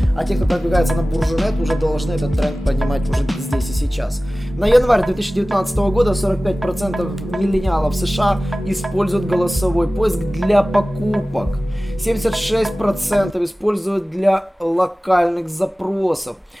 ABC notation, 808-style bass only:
X:1
M:4/4
L:1/16
Q:"Swing 16ths" 1/4=126
K:F#phr
V:1 name="808-style bass" clef=bass
E,,,6 D,,,4 E,,,6- | E,,,6 D,,,4 z4 E,,, E,,, | F,,,16 | F,,,16 |
F,,,16 | F,,,16 | E,,,16 |]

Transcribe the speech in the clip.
А те, кто продвигается на Буржунет, уже должны этот тренд понимать уже здесь и сейчас. На январь 2019 года 45% миллениалов США используют голосовой поиск для покупок. 76% используют для локальных запросов.